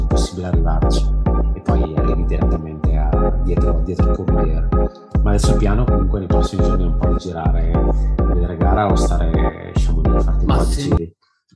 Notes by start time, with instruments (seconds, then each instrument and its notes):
0.11 808-style bass G#1, tonewheel organ F3 A#3 D4 G4
0.53 808-style bass F1
0.82 808-style bass G1, tonewheel organ F3 A#3 D4 G4
1.26 808-style bass G#1, tonewheel organ F3 A#3 D4 G4
1.68 808-style bass A#1, tonewheel organ F3 A#3 D4 G4
1.97 808-style bass G1, tonewheel organ F3 A#3 D4 G4
2.41 808-style bass G#1, tonewheel organ F3 A#3 D4 G4
2.84 808-style bass G1
3.13 808-style bass F1, tonewheel organ F3 G#3 C4 G#4
3.57 808-style bass G1, tonewheel organ F3 G#3 C4 G#4
3.99 808-style bass G#1, tonewheel organ F3 G#3 C4 G#4
4.28 808-style bass F1, tonewheel organ F3 G#3 C4 G#4
4.72 808-style bass G1, tonewheel organ F3 G#3 C4 G#4
5.15 808-style bass G1
5.43 808-style bass F1, tonewheel organ F3 G#3 C4 G#4
5.87 808-style bass G1, tonewheel organ F3 G#3 C4 G#4
6.30 808-style bass G#1, tonewheel organ F3 G#3 C4 G#4
6.59 808-style bass F1, tonewheel organ F3 G#3 C4 G#4
7.03 808-style bass G1, tonewheel organ F3 G#3 C4 G#4
7.46 808-style bass F1
7.74 808-style bass G1, tonewheel organ F3 A#3 D4 G4
8.18 808-style bass G#1, tonewheel organ F3 A#3 D4 G4
8.61 808-style bass A#1, tonewheel organ F3 A#3 D4 G4
8.90 808-style bass G1, tonewheel organ F3 A#3 D4 G4
9.34 808-style bass G#1, tonewheel organ F3 A#3 D4 G4
9.76 808-style bass F1
10.05 808-style bass G1, tonewheel organ F3 A#3 D4 G4
10.49 808-style bass G#1, tonewheel organ F3 A#3 D4 G4
10.91 808-style bass A#1, tonewheel organ F3 A#3 D4 G4